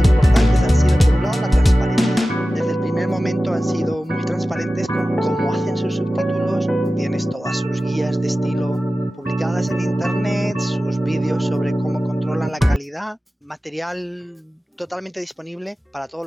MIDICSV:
0, 0, Header, 1, 7, 480
1, 0, Start_track
1, 0, Key_signature, 2, "minor"
1, 0, Tempo, 645161
1, 1709, Time_signature, 4, 2, 24, 8
1, 9493, End_track
2, 0, Start_track
2, 0, Title_t, "Tonewheel organ"
2, 0, Program_c, 0, 16
2, 0, Note_on_c, 0, 69, 66
2, 0, Note_on_c, 0, 74, 59
2, 0, Note_on_c, 0, 78, 64
2, 0, Note_on_c, 0, 83, 77
2, 1675, Note_off_c, 0, 78, 0
2, 1678, Note_off_c, 0, 69, 0
2, 1678, Note_off_c, 0, 74, 0
2, 1678, Note_off_c, 0, 83, 0
2, 9379, Note_on_c, 0, 55, 70
2, 9380, Note_on_c, 0, 73, 56
2, 9380, Note_on_c, 0, 78, 64
2, 9380, Note_on_c, 0, 83, 74
2, 9493, Note_off_c, 0, 55, 0
2, 9493, Note_off_c, 0, 73, 0
2, 9493, Note_off_c, 0, 78, 0
2, 9493, Note_off_c, 0, 83, 0
2, 9493, End_track
3, 0, Start_track
3, 0, Title_t, "Upright piano"
3, 0, Program_c, 1, 0
3, 1936, Note_on_c, 1, 71, 77
3, 2302, Note_off_c, 1, 71, 0
3, 3853, Note_on_c, 1, 69, 78
3, 4551, Note_off_c, 1, 69, 0
3, 4596, Note_on_c, 1, 73, 81
3, 4953, Note_off_c, 1, 73, 0
3, 4972, Note_on_c, 1, 71, 78
3, 5059, Note_off_c, 1, 71, 0
3, 9493, End_track
4, 0, Start_track
4, 0, Title_t, "String section"
4, 0, Program_c, 2, 48
4, 0, Note_on_c, 2, 50, 90
4, 0, Note_on_c, 2, 59, 87
4, 0, Note_on_c, 2, 66, 94
4, 1683, Note_off_c, 2, 50, 0
4, 1683, Note_off_c, 2, 59, 0
4, 1683, Note_off_c, 2, 66, 0
4, 9493, End_track
5, 0, Start_track
5, 0, Title_t, "Tonewheel organ"
5, 0, Program_c, 3, 16
5, 0, Note_on_c, 3, 47, 90
5, 0, Note_on_c, 3, 54, 83
5, 0, Note_on_c, 3, 62, 84
5, 0, Note_on_c, 3, 69, 111
5, 137, Note_off_c, 3, 47, 0
5, 139, Note_off_c, 3, 54, 0
5, 141, Note_off_c, 3, 62, 0
5, 143, Note_off_c, 3, 69, 0
5, 167, Note_on_c, 3, 47, 96
5, 171, Note_on_c, 3, 54, 83
5, 176, Note_on_c, 3, 62, 89
5, 179, Note_on_c, 3, 69, 103
5, 1604, Note_off_c, 3, 47, 0
5, 1606, Note_off_c, 3, 54, 0
5, 1608, Note_off_c, 3, 62, 0
5, 1610, Note_off_c, 3, 69, 0
5, 1704, Note_on_c, 3, 45, 95
5, 1706, Note_on_c, 3, 52, 80
5, 1709, Note_on_c, 3, 55, 76
5, 1711, Note_on_c, 3, 59, 80
5, 1713, Note_on_c, 3, 61, 81
5, 1716, Note_on_c, 3, 66, 98
5, 2924, Note_off_c, 3, 45, 0
5, 2925, Note_off_c, 3, 52, 0
5, 2926, Note_off_c, 3, 55, 0
5, 2927, Note_off_c, 3, 59, 0
5, 2928, Note_off_c, 3, 61, 0
5, 2930, Note_off_c, 3, 66, 0
5, 3045, Note_on_c, 3, 45, 94
5, 3046, Note_on_c, 3, 52, 83
5, 3050, Note_on_c, 3, 55, 90
5, 3051, Note_on_c, 3, 59, 81
5, 3054, Note_on_c, 3, 61, 81
5, 3056, Note_on_c, 3, 66, 98
5, 3362, Note_off_c, 3, 45, 0
5, 3363, Note_off_c, 3, 52, 0
5, 3365, Note_off_c, 3, 55, 0
5, 3365, Note_off_c, 3, 59, 0
5, 3367, Note_off_c, 3, 61, 0
5, 3368, Note_off_c, 3, 66, 0
5, 3380, Note_on_c, 3, 45, 69
5, 3382, Note_on_c, 3, 52, 62
5, 3385, Note_on_c, 3, 55, 65
5, 3387, Note_on_c, 3, 59, 63
5, 3390, Note_on_c, 3, 61, 67
5, 3393, Note_on_c, 3, 66, 81
5, 3609, Note_off_c, 3, 45, 0
5, 3610, Note_off_c, 3, 52, 0
5, 3612, Note_off_c, 3, 55, 0
5, 3613, Note_off_c, 3, 59, 0
5, 3614, Note_off_c, 3, 61, 0
5, 3615, Note_off_c, 3, 66, 0
5, 3633, Note_on_c, 3, 45, 92
5, 3636, Note_on_c, 3, 52, 80
5, 3639, Note_on_c, 3, 55, 78
5, 3642, Note_on_c, 3, 59, 82
5, 3643, Note_on_c, 3, 61, 87
5, 3645, Note_on_c, 3, 66, 105
5, 3980, Note_off_c, 3, 45, 0
5, 3981, Note_off_c, 3, 52, 0
5, 3983, Note_off_c, 3, 55, 0
5, 3984, Note_off_c, 3, 59, 0
5, 3985, Note_off_c, 3, 61, 0
5, 3986, Note_off_c, 3, 66, 0
5, 4001, Note_on_c, 3, 45, 92
5, 4003, Note_on_c, 3, 52, 81
5, 4006, Note_on_c, 3, 55, 84
5, 4008, Note_on_c, 3, 59, 81
5, 4011, Note_on_c, 3, 61, 85
5, 4013, Note_on_c, 3, 66, 96
5, 5441, Note_off_c, 3, 45, 0
5, 5442, Note_off_c, 3, 52, 0
5, 5444, Note_off_c, 3, 55, 0
5, 5445, Note_off_c, 3, 59, 0
5, 5446, Note_off_c, 3, 61, 0
5, 5447, Note_off_c, 3, 66, 0
5, 5539, Note_on_c, 3, 47, 91
5, 5543, Note_on_c, 3, 54, 83
5, 5547, Note_on_c, 3, 62, 82
5, 5552, Note_on_c, 3, 69, 93
5, 6761, Note_off_c, 3, 47, 0
5, 6763, Note_off_c, 3, 54, 0
5, 6765, Note_off_c, 3, 62, 0
5, 6768, Note_off_c, 3, 69, 0
5, 6882, Note_on_c, 3, 47, 91
5, 6885, Note_on_c, 3, 54, 80
5, 6890, Note_on_c, 3, 62, 82
5, 6895, Note_on_c, 3, 69, 102
5, 7201, Note_off_c, 3, 47, 0
5, 7203, Note_off_c, 3, 54, 0
5, 7205, Note_off_c, 3, 62, 0
5, 7207, Note_off_c, 3, 69, 0
5, 7217, Note_on_c, 3, 47, 73
5, 7220, Note_on_c, 3, 54, 68
5, 7224, Note_on_c, 3, 62, 68
5, 7228, Note_on_c, 3, 69, 89
5, 7448, Note_off_c, 3, 47, 0
5, 7449, Note_off_c, 3, 54, 0
5, 7451, Note_off_c, 3, 62, 0
5, 7453, Note_off_c, 3, 69, 0
5, 7466, Note_on_c, 3, 47, 84
5, 7470, Note_on_c, 3, 54, 79
5, 7474, Note_on_c, 3, 62, 78
5, 7478, Note_on_c, 3, 69, 104
5, 7817, Note_off_c, 3, 47, 0
5, 7819, Note_off_c, 3, 54, 0
5, 7820, Note_off_c, 3, 62, 0
5, 7822, Note_off_c, 3, 69, 0
5, 7845, Note_on_c, 3, 47, 93
5, 7848, Note_on_c, 3, 54, 81
5, 7852, Note_on_c, 3, 62, 83
5, 7858, Note_on_c, 3, 69, 98
5, 9283, Note_off_c, 3, 47, 0
5, 9285, Note_off_c, 3, 54, 0
5, 9287, Note_off_c, 3, 62, 0
5, 9289, Note_off_c, 3, 69, 0
5, 9379, Note_on_c, 3, 45, 97
5, 9382, Note_on_c, 3, 52, 81
5, 9383, Note_on_c, 3, 55, 79
5, 9387, Note_on_c, 3, 59, 83
5, 9389, Note_on_c, 3, 61, 83
5, 9392, Note_on_c, 3, 66, 105
5, 9493, Note_off_c, 3, 45, 0
5, 9493, Note_off_c, 3, 52, 0
5, 9493, Note_off_c, 3, 55, 0
5, 9493, Note_off_c, 3, 59, 0
5, 9493, Note_off_c, 3, 61, 0
5, 9493, Note_off_c, 3, 66, 0
5, 9493, End_track
6, 0, Start_track
6, 0, Title_t, "Fingered electric bass"
6, 0, Program_c, 4, 33
6, 0, Note_on_c, 4, 35, 110
6, 92, Note_off_c, 4, 35, 0
6, 170, Note_on_c, 4, 33, 93
6, 436, Note_off_c, 4, 33, 0
6, 513, Note_on_c, 4, 38, 87
6, 701, Note_off_c, 4, 38, 0
6, 1137, Note_on_c, 4, 35, 86
6, 1211, Note_off_c, 4, 35, 0
6, 9389, Note_on_c, 4, 33, 102
6, 9493, Note_off_c, 4, 33, 0
6, 9493, End_track
7, 0, Start_track
7, 0, Title_t, "Drums"
7, 32, Note_on_c, 9, 42, 84
7, 34, Note_on_c, 9, 36, 104
7, 107, Note_off_c, 9, 42, 0
7, 108, Note_off_c, 9, 36, 0
7, 169, Note_on_c, 9, 36, 95
7, 178, Note_on_c, 9, 42, 54
7, 243, Note_off_c, 9, 36, 0
7, 252, Note_off_c, 9, 42, 0
7, 268, Note_on_c, 9, 42, 80
7, 269, Note_on_c, 9, 37, 96
7, 271, Note_on_c, 9, 38, 125
7, 342, Note_off_c, 9, 42, 0
7, 344, Note_off_c, 9, 37, 0
7, 346, Note_off_c, 9, 38, 0
7, 417, Note_on_c, 9, 42, 36
7, 491, Note_off_c, 9, 42, 0
7, 514, Note_on_c, 9, 42, 74
7, 588, Note_off_c, 9, 42, 0
7, 659, Note_on_c, 9, 42, 50
7, 734, Note_off_c, 9, 42, 0
7, 745, Note_on_c, 9, 36, 97
7, 752, Note_on_c, 9, 42, 99
7, 820, Note_off_c, 9, 36, 0
7, 827, Note_off_c, 9, 42, 0
7, 990, Note_on_c, 9, 42, 65
7, 1065, Note_off_c, 9, 42, 0
7, 1133, Note_on_c, 9, 42, 56
7, 1208, Note_off_c, 9, 42, 0
7, 1231, Note_on_c, 9, 36, 61
7, 1232, Note_on_c, 9, 42, 99
7, 1306, Note_off_c, 9, 36, 0
7, 1307, Note_off_c, 9, 42, 0
7, 1473, Note_on_c, 9, 38, 94
7, 1475, Note_on_c, 9, 42, 66
7, 1547, Note_off_c, 9, 38, 0
7, 1550, Note_off_c, 9, 42, 0
7, 1615, Note_on_c, 9, 42, 58
7, 1616, Note_on_c, 9, 38, 95
7, 1689, Note_off_c, 9, 42, 0
7, 1690, Note_off_c, 9, 38, 0
7, 9387, Note_on_c, 9, 42, 83
7, 9389, Note_on_c, 9, 36, 107
7, 9462, Note_off_c, 9, 42, 0
7, 9463, Note_off_c, 9, 36, 0
7, 9493, End_track
0, 0, End_of_file